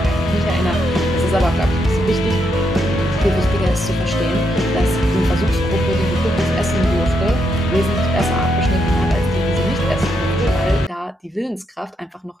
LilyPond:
<<
  \new Staff \with { instrumentName = "Soft synth lead" } { \time 4/4 \key e \major \tempo 4 = 132 dis''4. b'2 r8 | a'4. b'8 cis''4 dis''8 cis''8 | c''2 a'4. r8 | b'4. cis''8 dis''4 e''4 |
dis''4. e''8 fis''4 gis''4 | b'4. cis''8 cis''4 e''4 | }
  \new Staff \with { instrumentName = "Clean electric guitar" } { \time 4/4 \key e \major b'4 cis''8 dis''8 b'4 gis'4 | a'4 b'8 cis''8 a'4 fis'4 | c''4 dis''8 e''8 c''4 a'4 | b'4 cis''8 dis''8 b'4 gis'4 |
b'4 cis''8 dis''8 b'4 gis'4 | a'4 b'8 cis''8 a'4 fis'4 | }
  \new Staff \with { instrumentName = "Clean electric guitar" } { \clef bass \time 4/4 \key e \major <e gis b>8 gis8 b8 gis8 e8 gis8 b8 e8 | fis,8 e8 a8 e8 cis8 e8 a8 cis8 | a,8 a8 c'8 a8 e8 a8 c'8 e8 | e8 gis8 b8 gis8 e8 gis8 b8 e8 |
e8 gis8 b8 gis8 e8 gis8 b8 e8 | fis,8 e8 a8 e8 cis8 e8 a8 cis8 | }
  \new Staff \with { instrumentName = "Overdriven electric guitar" } { \clef bass \time 4/4 \key e \major <e gis b>8 dis'8 gis8 e8 b8 gis8 e8 gis8 | fis,8 e'8 e8 cis8 a8 e8 cis8 e8 | a,8 e'8 a8 e8 c'8 a8 e8 a8 | e8 dis'8 gis8 e8 b8 gis8 e8 gis8 |
e8 dis'8 gis8 e8 b8 gis8 e8 gis8 | fis,8 e'8 e8 cis8 a8 e8 cis8 e8 | }
  \new Staff \with { instrumentName = "Fingered electric bass" } { \clef bass \time 4/4 \key e \major e,,8 e,,8 e,,8 e,,8 e,,8 e,,8 e,,8 e,,8 | fis,,8 fis,,8 fis,,8 fis,,8 fis,,8 fis,,8 fis,,8 fis,,8 | a,,8 a,,8 a,,8 a,,8 a,,8 a,,8 a,,8 dis,8 | e,,8 e,,8 e,,8 e,,8 e,,8 e,,8 e,,8 e,,8 |
e,,8 e,,8 e,,8 e,,8 e,,8 e,,8 e,,8 e,,8 | fis,,8 fis,,8 fis,,8 fis,,8 fis,,8 fis,,8 fis,,8 fis,,8 | }
  \new DrumStaff \with { instrumentName = "Drums" } \drummode { \time 4/4 <hho bd>8 hho8 hho8 hho8 <hho sn>8 hho8 <hho bd>8 <hho bd>8 | <hho bd>8 hho8 hho8 hho8 <hho sn>8 hho16 sn16 <hho bd>8 <hho bd>8 | <hho bd>8 hho8 hho8 hho8 <hho sn>8 <hho bd>16 sn16 <hho bd>8 <hho bd>8 | <hho bd>8 hho8 hho8 hho8 <hho sn>8 hho16 sn16 <hho bd>8 <hho bd>8 |
<hho bd>8 hho8 hho8 hho8 <hho sn>8 hho8 <hho bd>8 <hho bd>8 | <hho bd>8 hho8 hho8 hho8 <hho sn>8 hho16 sn16 <hho bd>8 <hho bd>8 | }
>>